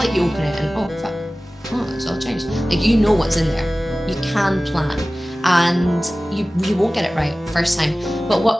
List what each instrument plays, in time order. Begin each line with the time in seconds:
Already playing: upright bass C2, upright piano G3, baritone saxophone A3
0.00 upright piano A#3 C#4
0.06 upright piano E4
0.34 baritone saxophone G3
0.53 snare
0.81 upright bass G1, brush sweep
0.88 baritone saxophone E3
1.64 snare, hi-hat pedal
1.70 baritone saxophone C3
2.45 upright bass F1, upright piano G3 A3, brush sweep
2.51 baritone saxophone D3, upright piano C4
2.56 upright piano D4
3.06 baritone saxophone E3
3.32 snare, hi-hat pedal
3.86 upright bass E1, upright piano C4 D4
3.91 upright piano E4
4.14 upright bass C2, baritone saxophone C#3, brush sweep, snare
4.19 baritone saxophone D3
4.97 upright bass D#2, snare, hi-hat pedal
5.03 baritone saxophone C3
5.76 upright piano G3 A#3
5.81 upright bass E2, upright piano D4, brush sweep
5.86 baritone saxophone D3, upright piano E4
6.63 snare, hi-hat pedal
6.68 baritone saxophone E3
7.19 upright bass E2
7.47 upright bass A1, brush sweep, snare
7.53 baritone saxophone F3
8.03 upright piano G3 C4 C#4 F4
8.31 snare, hi-hat pedal